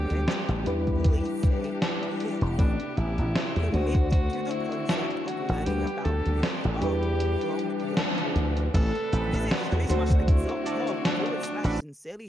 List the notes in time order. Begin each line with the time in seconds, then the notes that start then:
Already playing: G3 B3 G4
0.10 D2, closed hi-hat
0.28 snare, closed hi-hat
0.49 A1, closed hi-hat
0.64 E2 G3 D4 E4 B4, closed hi-hat
0.87 kick, closed hi-hat
1.04 E3 D4, kick, closed hi-hat
1.25 closed hi-hat
1.43 kick, closed hi-hat
1.64 closed hi-hat
1.82 snare, closed hi-hat
2.03 closed hi-hat
2.20 closed hi-hat
2.41 E1, closed hi-hat
2.58 A1 C3 A3 B3 C4 D4 G4 B4, kick, closed hi-hat
2.80 closed hi-hat
2.97 A1 E4, closed hi-hat
3.18 A1, closed hi-hat
3.35 snare, closed hi-hat
3.56 E2, closed hi-hat
3.72 D2 D3 A3 C4 D4 F#4 C5, closed hi-hat
3.95 kick, closed hi-hat
4.11 F#4, kick, closed hi-hat
4.33 closed hi-hat
4.50 E4, closed hi-hat
4.72 closed hi-hat
4.89 snare, closed hi-hat
5.10 closed hi-hat
5.27 F#4, closed hi-hat
5.49 A1, closed hi-hat
5.65 D2 G3 B3 D4 F#4 G4 B4, closed hi-hat
5.87 closed hi-hat
6.04 D2 A4, closed hi-hat
6.26 D2, closed hi-hat
6.43 snare, closed hi-hat
6.64 A1, closed hi-hat
6.81 E2 G3 D4 E4 G4 B4, closed hi-hat
7.03 closed hi-hat
7.20 E3 D4, closed hi-hat
7.41 closed hi-hat
7.59 closed hi-hat
7.80 closed hi-hat
7.97 snare, closed hi-hat
8.18 closed hi-hat
8.36 D2, closed hi-hat
8.57 closed hi-hat
8.74 A1 C3 G3 A3 C4 G4 A4 B4, kick, closed hi-hat, crash, cabasa
8.95 closed hi-hat
9.13 A1 C4 G4 A4 B4, closed hi-hat, cabasa
9.33 A1, closed hi-hat, cabasa
9.51 F#4, snare, closed hi-hat, cabasa
9.72 E2, closed hi-hat
9.88 D2 D3 A3 C4 D4 F#4 A4 C5, closed hi-hat, cabasa
10.10 kick, closed hi-hat, cabasa
10.28 E4, kick, closed hi-hat, cabasa
10.49 closed hi-hat
10.66 D4 F#4 A4 D5, closed hi-hat, cabasa
10.87 closed hi-hat, cabasa
11.05 D4, snare, closed hi-hat, cabasa
11.26 closed hi-hat
11.43 muted clean electric guitar stroke, closed hi-hat, cabasa
11.64 A1 D4 F#4 A4 B4, closed hi-hat, cabasa